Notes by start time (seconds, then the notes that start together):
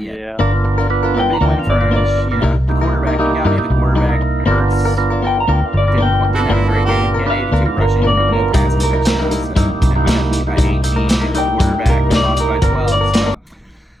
0.39 G1 B3 D4 F4 A#4
0.53 muted clean electric guitar stroke
0.64 muted clean electric guitar stroke
0.78 D4 F4 A#4
0.90 B3 D4 F4 B4, muted clean electric guitar stroke
1.03 D4 F4 A#4
1.14 B3 D4 F4 A#4
1.20 G5
1.33 A#5
1.41 D2 B3 D4 F4 A#4
1.45 G5
1.55 F5, muted clean electric guitar stroke, muted fingered electric bass stroke
1.66 G1 D5, muted clean electric guitar stroke
1.81 B3 D4 F4 A#4
1.91 B3 D4 F4 A#4
1.96 D5
2.06 muted clean electric guitar stroke
2.17 muted clean electric guitar stroke
2.31 B3 D4 F4 A#4
2.42 C2 G3 D#4 E4 A#4
2.56 muted clean electric guitar stroke
2.68 A#3 D#4 E4 G4, muted clean electric guitar stroke
2.81 D#4 E4 A#4
2.93 muted clean electric guitar stroke
3.07 D#4 E4 A#4
3.19 G3 A#3 D#4 E4 G4 A#4
3.33 muted clean electric guitar stroke
3.45 G2 G3 D#4 E4 A#4
3.58 A#3 D#4 E4 G4, muted fingered electric bass stroke, muted clean electric guitar stroke
3.70 C2, muted clean electric guitar stroke
3.95 G3 D#4 E4 A#4
4.09 A#3 D#4 E4 A#4, muted clean electric guitar stroke
4.21 muted clean electric guitar stroke
4.46 G1 B3 D4 F4 A#4
4.60 muted clean electric guitar stroke
4.72 muted clean electric guitar stroke
4.85 D4 F4 A#4
4.97 B3 D4 F4 A#4, muted clean electric guitar stroke
5.10 D4 F4 A#4
5.22 B3 D4 F4 A#4
5.27 G5
5.36 muted clean electric guitar stroke
5.40 A#5
5.48 D2 B3 D4 F4 A#4
5.52 G5
5.62 muted clean electric guitar stroke, muted fingered electric bass stroke
5.66 F5
5.73 G1, muted clean electric guitar stroke
5.77 D5
5.87 B3 D4 F4 A#4
5.98 B3 D4 F4 A#4
6.02 G5
6.12 muted clean electric guitar stroke
6.24 muted clean electric guitar stroke
6.34 B3 E4 F#4 A4
6.38 D4 F4 A#4
6.50 G1 B3 D4 E4 F4 A#4
6.64 muted clean electric guitar stroke
6.68 A4
6.75 B3 D4 F4 A#4, muted clean electric guitar stroke
6.85 G4 A#4
6.90 D4 F4
7.01 muted clean electric guitar stroke
7.14 D4 F4 A#4
7.26 B3 D4 F4 A#4 B4
7.30 F5
7.40 muted clean electric guitar stroke
7.52 D2 B3 D4 F4 A#4
7.66 B3 D4 F4 A#4, muted clean electric guitar stroke, muted fingered electric bass stroke
7.77 G1 A#4, muted clean electric guitar stroke
8.02 B3 D4 F4 A#4
8.07 D5
8.17 B3 D4 F4 A#4, muted clean electric guitar stroke
8.28 muted clean electric guitar stroke
8.32 A#4
8.54 C2 G3 A#3 D#4 E4 G4 A#4, kick, closed hi-hat
8.68 muted clean electric guitar stroke
8.80 A#4, muted clean electric guitar stroke, closed hi-hat
8.93 D#4 E4 A#4
9.05 A#3 D#4 E4 G4, muted clean electric guitar stroke, snare, closed hi-hat
9.19 D#4 E4 A#4
9.30 G3 D#4 E4 A#4, closed hi-hat
9.44 muted clean electric guitar stroke
9.56 G2 G3 A#3 D#4 E4 G4 A#4, kick, closed hi-hat
9.70 muted clean electric guitar stroke, muted fingered electric bass stroke
9.82 C2, muted clean electric guitar stroke, kick, closed hi-hat
9.96 A#3 D#4 E4 G4
10.06 G3 D#4 E4 A#4, kick, snare, closed hi-hat
10.21 muted clean electric guitar stroke
10.32 muted clean electric guitar stroke, closed hi-hat
10.47 A#3 D#4 E4 G4
10.57 C2 G3 D#4 E4 A#4, kick, closed hi-hat
10.71 muted clean electric guitar stroke
10.83 A#3 D#4 E4 G4, muted clean electric guitar stroke, closed hi-hat
10.96 D#4 E4 A#4
11.08 muted clean electric guitar stroke, snare, closed hi-hat
11.22 D#4 E4 A#4
11.34 G3 A#3 D#4 E4 G4 A#4, closed hi-hat
11.38 G5
11.48 muted clean electric guitar stroke
11.59 G2 G3 D#4 E4 A#4, kick, closed hi-hat
11.74 A#3 D#4 E4 G4, muted clean electric guitar stroke, muted fingered electric bass stroke
11.85 C2, muted clean electric guitar stroke, kick, closed hi-hat
11.90 A#4
12.10 G3 D#4 E4 A#4, kick, snare, closed hi-hat
12.15 D5
12.25 A#3 D#4 E4 G4, muted clean electric guitar stroke
12.37 A#4, muted clean electric guitar stroke, closed hi-hat
12.62 G1 F3 B3 D4 F4 A#4, kick, closed hi-hat
12.76 muted clean electric guitar stroke
12.87 muted clean electric guitar stroke, closed hi-hat
12.92 D5
13.01 B3 D4 A#4
13.13 B3 D4 F4 A#4, muted clean electric guitar stroke, snare, closed hi-hat
13.26 B3 D4 A#4